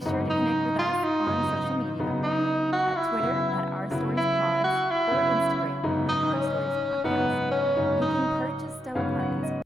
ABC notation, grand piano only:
X:1
M:4/4
L:1/16
Q:"Swing 16ths" 1/4=124
K:C#m
V:1 name="Grand piano"
z16 | z16 | z16 | z16 |
z8 z2 ^e2 f2 d2 |]
V:2 name="Grand piano" clef=bass
[G,,C,F,B,D]6 z4 [G,,C,F,B,D]4- [G,,C,F,B,D] z | [C,F,B,D]6 z4 [C,F,B,E]4- [C,F,B,E] z | [C,F,B,E]6 z4 [C,F,B,C]4- [C,F,B,C] z | [G,,C,F,B,D]6 z4 [G,,C,F,B,D]4- [G,,C,F,B,D] z |
[G,,C,F,B,D]6 z4 [G,,C,F,B,C]4- [G,,C,F,B,C] z |]